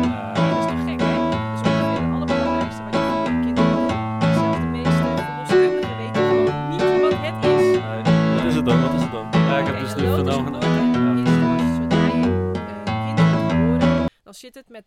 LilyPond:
\new Staff \with { instrumentName = "Steel-string acoustic guitar" } { \time 4/4 \key a \major \tempo 4 = 187 << { r4 <e a cis' e'>8 <cis' e'>8 r4 <e a cis' e'>8 <cis' e'>8 | r4 <e a cis' e'>8 <cis' e'>8 r4 <e a cis' e'>8 <cis' e'>8 | r4 <e a cis' e'>8 <cis' e'>8 r4 <e a cis' e'>8 <cis' e'>8 | r4 <e a cis' e'>8 <cis' e'>8 r4 <e a cis' e'>8 <cis' e'>8 |
r4 <d a d' fis'>8 <d' fis'>8 r4 <d a d' fis'>8 <d' fis'>8 | r4 <d a d' fis'>8 <d' fis'>8 r4 <d a d' fis'>8 <d' fis'>8 | r4 <e a cis' e'>4 r4 <e a cis' e'>8 <cis' e'>8 | r4 <e a cis' e'>8 <cis' e'>8 r2 |
r4 <e gis b e'>8 <b e'>8 r4 <e gis b e'>8 <b e'>8 | r4 <e gis b e'>8 <b e'>8 r2 | r4 <e a cis' e'>8 <cis' e'>8 r4 <e a cis' e'>8 <cis' e'>8 | } \\ { a,2 e,2 | a,2 e,2 | a,2 e,2 | a,2 e,2 |
d2 a,2 | d2 a,2 | a,2 e,2 | a,2 gis,4 fis,4 |
e,2 b,2 | e,2 fis,4 gis,4 | a,2 e,2 | } >> }